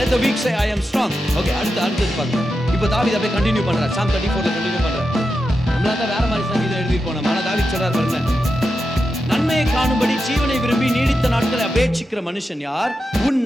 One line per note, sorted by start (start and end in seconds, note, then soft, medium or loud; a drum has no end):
0.00 0.23 E2 loud
0.00 0.24 B2 loud
0.00 0.24 E3 loud
0.06 kick medium
0.06 ride medium
0.06 shaker medium
0.24 0.41 D3 medium
0.24 0.41 A3 loud
0.24 0.42 D4 loud
0.24 snare loud
0.24 ride loud
0.24 shaker loud
0.42 ride medium
0.42 shaker medium
0.59 kick loud
0.59 ride loud
0.59 shaker medium
0.77 kick medium
0.77 ride medium
0.93 snare loud
0.93 ride loud
0.93 shaker medium
1.10 1.45 G2 medium
1.10 1.45 D3 medium
1.10 1.46 G3 medium
1.10 ride medium
1.10 shaker medium
1.28 kick loud
1.28 ride loud
1.28 shaker loud
1.46 1.63 B2 medium
1.46 1.63 F#3 medium
1.46 1.64 B3 loud
1.46 kick medium
1.46 ride medium
1.46 shaker medium
1.64 1.81 A#2 medium
1.64 1.81 F3 loud
1.64 1.81 A#3 loud
1.64 snare medium
1.64 shaker loud
1.81 1.97 E2 medium
1.81 1.98 B2 medium
1.81 1.98 E3 loud
1.81 snare medium
1.81 shaker medium
1.98 2.15 E2 medium
1.98 2.15 B2 loud
1.98 2.16 E3 loud
1.98 kick loud
1.98 crash loud
1.98 crash medium
2.17 2.31 E2 medium
2.17 2.32 B2 medium
2.33 2.49 E2 medium
2.33 2.49 B2 loud
2.33 2.54 D5 loud
2.33 snare loud
2.33 crash medium
2.50 2.66 E2 medium
2.50 2.67 B2 medium
2.50 2.71 B4 medium
2.67 2.84 E2 medium
2.67 2.84 B2 loud
2.67 2.89 E5 medium
2.67 kick loud
2.67 crash medium
2.85 3.01 E2 medium
2.85 3.02 B2 medium
2.85 3.06 D5 medium
2.85 kick medium
3.02 3.19 E2 medium
3.02 3.20 B2 medium
3.02 3.20 E3 medium
3.02 3.21 B4 medium
3.02 snare loud
3.02 crash medium
3.20 3.37 E2 medium
3.20 3.38 B2 medium
3.20 3.38 E3 loud
3.20 3.39 E5 medium
3.37 3.54 E2 medium
3.37 3.55 B2 loud
3.37 3.60 D5 loud
3.37 kick loud
3.37 crash medium
3.55 3.72 E2 medium
3.55 3.72 B2 medium
3.55 3.78 B4 loud
3.72 3.89 E2 medium
3.72 3.89 B2 medium
3.72 3.95 E5 loud
3.72 snare loud
3.72 crash medium
3.91 4.07 E2 medium
3.91 4.07 B2 medium
3.91 4.09 D5 loud
4.08 4.25 D3 medium
4.08 4.25 A3 loud
4.08 4.26 D4 loud
4.08 kick loud
4.08 crash medium
4.26 4.42 D3 medium
4.26 4.42 A3 loud
4.26 4.37 B4 medium
4.26 4.36 E5 medium
4.26 4.82 G5 loud
4.26 kick medium
4.43 4.60 A2 medium
4.43 4.60 E3 loud
4.43 4.61 A3 loud
4.43 snare loud
4.43 crash medium
4.61 4.78 A2 loud
4.61 4.78 E3 loud
4.61 4.78 A3 loud
4.78 4.95 E2 medium
4.78 4.95 B2 medium
4.78 4.96 E3 loud
4.78 4.99 E5 medium
4.78 kick loud
4.78 crash medium
4.96 5.11 E2 medium
4.96 5.12 B2 medium
4.96 5.14 D5 medium
5.13 5.29 E2 medium
5.13 5.29 B2 loud
5.13 5.49 E5 loud
5.13 snare loud
5.13 crash medium
5.31 5.47 E2 medium
5.31 5.47 B2 medium
5.49 5.64 E2 medium
5.49 5.65 B2 medium
5.49 kick loud
5.49 crash medium
5.67 5.82 E2 medium
5.67 5.82 B2 medium
5.67 5.76 B4 medium
5.67 5.74 E5 medium
5.67 6.18 G5 loud
5.67 kick medium
5.84 6.00 E2 medium
5.84 6.01 B2 medium
5.84 6.01 E3 loud
5.84 snare loud
5.84 crash medium
6.01 6.17 E2 medium
6.01 6.17 B2 medium
6.01 6.18 E3 loud
6.19 6.34 E2 medium
6.19 6.34 B2 medium
6.19 6.39 E5 loud
6.19 kick loud
6.19 crash medium
6.35 6.51 E2 medium
6.35 6.51 B2 medium
6.35 6.56 D5 loud
6.53 6.69 E2 medium
6.53 6.69 B2 loud
6.53 6.88 G5 loud
6.53 snare loud
6.53 crash medium
6.71 6.87 E2 medium
6.71 6.87 B2 medium
6.88 7.04 E2 medium
6.88 7.04 B2 medium
6.88 kick loud
6.88 crash medium
7.07 7.22 E2 medium
7.07 7.22 B2 medium
7.23 7.39 A2 medium
7.23 7.40 E3 medium
7.23 7.40 A3 loud
7.23 7.32 B4 medium
7.23 7.32 E5 medium
7.23 7.78 G5 loud
7.23 snare loud
7.23 crash medium
7.41 7.57 A2 medium
7.41 7.57 E3 medium
7.41 7.58 A3 loud
7.58 7.74 E2 medium
7.58 7.75 B2 medium
7.58 7.75 E3 loud
7.58 kick loud
7.58 crash medium
7.58 shaker medium
7.75 7.91 E2 medium
7.75 7.91 B2 medium
7.75 7.93 E5 loud
7.75 shaker medium
7.93 8.09 E2 medium
7.93 8.09 B2 medium
7.93 8.13 D5 loud
7.93 snare loud
7.93 crash medium
7.93 shaker medium
8.09 8.25 E2 medium
8.09 8.26 B2 medium
8.09 8.29 E5 loud
8.09 shaker medium
8.27 8.43 E2 medium
8.27 8.43 B2 medium
8.27 8.44 D5 loud
8.27 kick loud
8.27 crash medium
8.27 shaker medium
8.44 8.61 E2 medium
8.44 8.61 B2 medium
8.44 9.12 E5 loud
8.44 kick medium
8.44 shaker loud
8.62 8.78 E2 medium
8.62 8.79 B2 medium
8.62 8.79 E3 loud
8.62 snare loud
8.62 crash medium
8.62 shaker medium
8.78 8.96 E2 medium
8.78 8.96 B2 medium
8.78 8.97 E3 loud
8.78 shaker loud
8.96 9.13 E2 medium
8.96 9.13 B2 loud
8.96 kick loud
8.96 crash medium
8.96 shaker medium
9.14 9.30 E2 medium
9.14 9.30 B2 medium
9.14 shaker loud
9.31 9.48 E2 medium
9.31 9.48 B2 medium
9.31 9.39 A4 medium
9.31 9.40 C#5 medium
9.31 9.51 E5 loud
9.31 snare loud
9.31 crash medium
9.31 shaker medium
9.49 9.65 E2 medium
9.49 9.65 B2 medium
9.49 9.65 G5 loud
9.49 shaker loud
9.65 9.81 D3 medium
9.65 9.82 A3 loud
9.65 9.83 D4 loud
9.65 10.00 A5 loud
9.65 kick loud
9.65 crash medium
9.65 shaker medium
9.83 9.99 D3 medium
9.83 9.99 A3 medium
9.83 kick medium
9.83 shaker loud
10.00 10.16 A2 medium
10.00 10.18 E3 loud
10.00 10.18 A3 loud
10.00 10.21 A5 loud
10.00 snare loud
10.00 crash medium
10.00 shaker medium
10.18 10.35 A2 medium
10.18 10.35 E3 medium
10.18 10.35 A3 loud
10.18 10.39 G5 loud
10.18 shaker loud
10.36 10.52 E2 medium
10.36 10.53 B2 loud
10.36 10.53 E3 loud
10.36 10.54 D5 loud
10.36 kick loud
10.36 crash medium
10.36 shaker medium
10.53 10.69 E2 medium
10.53 10.69 B2 medium
10.53 10.70 D5 loud
10.53 shaker medium
10.71 10.87 E2 medium
10.71 10.87 B2 medium
10.71 11.72 E5 loud
10.71 snare loud
10.71 crash medium
10.71 shaker medium
10.88 11.04 E2 medium
10.88 11.04 B2 medium
10.88 shaker loud
11.06 11.21 E2 medium
11.06 11.22 B2 loud
11.06 kick loud
11.06 crash medium
11.06 shaker medium
11.23 11.39 E2 medium
11.23 11.39 B2 medium
11.23 kick medium
11.23 shaker loud
11.40 11.57 E2 medium
11.40 11.57 B2 medium
11.40 11.57 E3 medium
11.40 snare loud
11.40 crash medium
11.40 shaker medium
11.58 11.74 E2 medium
11.58 11.75 B2 loud
11.58 11.75 E3 loud
11.58 shaker loud
11.76 kick loud
11.76 crash loud
12.83 12.97 A5 loud
13.00 13.29 G5 loud
13.13 13.29 G2 loud
13.13 13.29 D3 loud
13.13 13.29 G3 loud
13.13 kick loud
13.13 snare loud
13.13 crash loud
13.13 crash medium
13.13 shaker medium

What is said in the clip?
Let the weak say I am strong okay அடுத்து அடுத்தது பாருங்க இப்போ தாவீது அப்படியே கண்டினியூ பண்றார். சாம் தேர்ட்டி ஃபோர்ல கண்டினியூ பண்றார். நம்மளா தான் வேற மாதிரி சங்கீதம் எழுதிட்டு போனோம் ஆனால் தாவித் சொல்றாரு பாருங்களேன். நன்மையை காணும்படி ஜீவனை விரும்பி நீடித்த நாட்களை அபேட்சிக்கிற மனுஷன் யார்? உன்